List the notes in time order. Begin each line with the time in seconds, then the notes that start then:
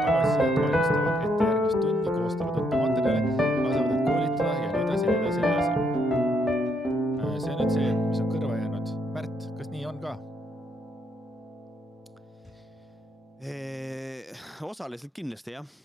0.07 E3 E5
0.24 D3
0.40 C3 C5
0.57 D3
0.73 E3 B4
0.90 D3
1.06 E3
1.23 G#3
1.40 A3 A4
1.74 G3
2.06 F3
2.40 E3
2.57 D3
2.72 C3 E5
2.89 B2
3.06 A2 C5
3.23 C3
3.39 D3 D4 D5
3.57 C3
3.72 B2 E5
3.90 C3
4.07 D3 F5
4.40 E3 C5
4.74 F3 D5
4.92 G3
5.08 A3 C5
5.26 F3
5.43 E3 D4 D5
5.58 F5
5.76 D3
5.95 C3
6.11 B2 E5
6.47 D5
6.85 C3
7.23 D3
7.43 E3
7.59 A2 E3 C4 E4 A4 C5